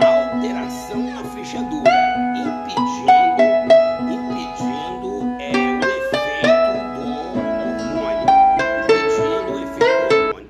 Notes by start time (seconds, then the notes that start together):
Already playing: B3
0.00 E2 G#4 E5
0.32 B3
0.63 G#4
0.93 E3 B3
1.24 G#4
1.55 B3
1.84 E2 G#4 F#5
2.15 B3
2.45 G#4 E5
2.77 E3 B3 B5
3.07 G#4 F#5
3.38 B3 E5
3.66 E2 G#4 E5
3.99 B3
4.30 G#4
4.60 E3 B3
5.21 B3
5.50 E2 B3 G4
5.82 C5
6.12 G#4 D5
6.42 E3 B3 E5
6.74 G#4
7.03 B3
7.34 A2 E3 A3 C#4 E4
7.63 B3
7.79 C#4
7.95 E4
8.24 E3 C#4
8.28 G5
8.56 E4 C5
8.88 C#4 A4
9.18 A2 E4
9.49 C#4
9.80 E4 C5
10.10 E3 C#4 A4